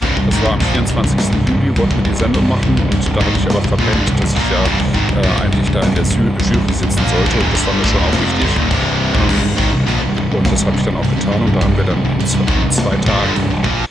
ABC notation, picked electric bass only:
X:1
M:4/4
L:1/16
Q:1/4=104
K:Cm
V:1 name="Picked electric bass" clef=bass
C,,, C,,, A,,, C,,, B,,, C,,, C,,, C,,, C,,, C,,, C,,,2 C,,, C,,, C,,, C,,, | C,,,2 C,,, C,,, C,,, C,,, A,,, C,,,2 C,,, B,,, G,,, C,,, C,,, B,,,2 | C,,, C,,, A,,, C,,, B,,, C,,, C,,, C,,, C,,, C,,, C,,,2 C,,, C,,, C,,, C,,, | B,,,2 C,,, E,,, G,,,2 D,,,2 F,,,2 G,,, E,,, C,,,3 E,,, |
C,,, C,,, A,,, C,,, B,,, C,,, C,,, C,,, C,,, C,,, C,,,2 C,,, C,,, C,,, C,,, | C,,,2 C,,, C,,, C,,, C,,, A,,, C,,,2 C,,, B,,, G,,, C,,, C,,, B,,,2 |]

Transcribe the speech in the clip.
Das war am 24. Juli, wollten wir die Sendung machen und da hatte ich aber verpennt, dass ich ja äh, eigentlich da in der Ju- Jury sitzen sollte und das war mir schon auch wichtig. Ähm, und das habe ich dann auch getan und da haben wir dann in, an zwei Tagen